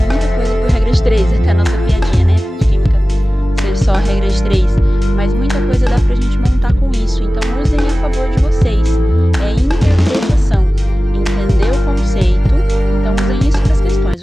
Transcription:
Already playing: 808-style bass F1, ambient pad F3 C4 A4 E5, synth texture F4 E5 A5
0.10 cross-stick
0.21 closed hi-hat
0.45 closed hi-hat
0.69 808-style bass F1, ambient pad F4, kick, closed hi-hat
0.93 808-style bass A1, kick
1.18 closed hi-hat
1.41 808-style bass F2
1.65 808-style bass A1, finger snap, closed hi-hat
1.89 808-style bass F1, kick, closed hi-hat
2.02 cross-stick
2.13 808-style bass F2, kick, closed hi-hat
2.37 closed hi-hat
2.61 808-style bass G1, ambient pad G3 D4 F4 A#4, kick, closed hi-hat
2.86 808-style bass G1, kick
3.10 closed hi-hat
3.58 finger snap, closed hi-hat
3.81 808-style bass G1, kick, closed hi-hat
3.94 cross-stick
4.05 closed hi-hat
4.29 808-style bass A1, closed hi-hat
4.41 808-style bass G1
4.53 808-style bass G1, kick, closed hi-hat
4.78 808-style bass G1, kick
5.02 closed hi-hat
5.50 finger snap, closed hi-hat
5.73 808-style bass G1, kick, closed hi-hat
5.87 cross-stick
5.97 808-style bass G1, kick, closed hi-hat
6.21 closed hi-hat
6.45 808-style bass F1, ambient pad F3 C4 E4 A4, kick, closed hi-hat
6.70 808-style bass F1, kick
6.94 closed hi-hat
7.41 finger snap, closed hi-hat
7.65 808-style bass F1, kick, closed hi-hat
7.79 cross-stick
7.89 closed hi-hat
8.13 closed hi-hat
8.37 808-style bass F1, kick, closed hi-hat
8.62 808-style bass A1, kick
8.86 closed hi-hat
9.09 808-style bass F2
9.33 808-style bass A1, finger snap, closed hi-hat
9.57 808-style bass F1, kick, closed hi-hat
9.71 cross-stick
9.81 808-style bass F2, kick, snare, closed hi-hat
9.91 snare
9.98 snare
10.05 snare, closed hi-hat
10.15 snare
10.22 snare
10.29 808-style bass G1, ambient pad G3 D4 F4 A#4, synth texture G4 F5 A#5, kick, closed hi-hat
10.54 808-style bass G1, kick
10.78 closed hi-hat
11.25 finger snap, closed hi-hat
11.49 808-style bass G1, kick, closed hi-hat
11.62 cross-stick
11.73 closed hi-hat
11.97 808-style bass A1, closed hi-hat
12.09 808-style bass G1
12.21 808-style bass G1, ambient pad G4, kick, closed hi-hat
12.46 808-style bass G1, kick
12.70 closed hi-hat
13.17 finger snap, closed hi-hat
13.41 808-style bass G1, kick, closed hi-hat
13.55 cross-stick
13.65 808-style bass G1, kick, closed hi-hat
13.89 closed hi-hat

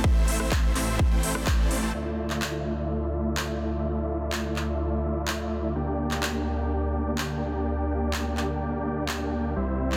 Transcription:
0.04 detuned saw bass A1, supersaw synth A3 E4 E5, kick
0.28 open hi-hat
0.40 detuned saw bass A1, supersaw synth A3 C4 E4 C5 E5, cross-stick
0.52 kick, clap
0.75 detuned saw bass A1, supersaw synth A3 C4 E4 C5 E5, clap, open hi-hat
0.99 kick
1.11 detuned saw bass A1, supersaw synth A3 C4 E4 C5 G5
1.23 open hi-hat
1.35 detuned saw bass A1, supersaw synth A3 C4 E4 C5 D5, cross-stick
1.47 kick, clap
1.71 open hi-hat
1.83 detuned saw bass A1, supersaw synth A3 C4 E4 C5 A5
1.95 detuned saw bass D2, supersaw synth A3 E4 F4 D5 E5
2.30 clap
2.42 clap
3.37 clap
4.32 clap
4.56 clap
5.28 clap
5.75 detuned saw bass D2, supersaw synth A#3 D4 G4 D5 G5
6.11 clap
6.23 clap
7.18 clap
8.13 clap
8.37 clap
9.09 clap
9.56 detuned saw bass C2, supersaw synth G3 C4 E4 C5 E5
9.92 clap

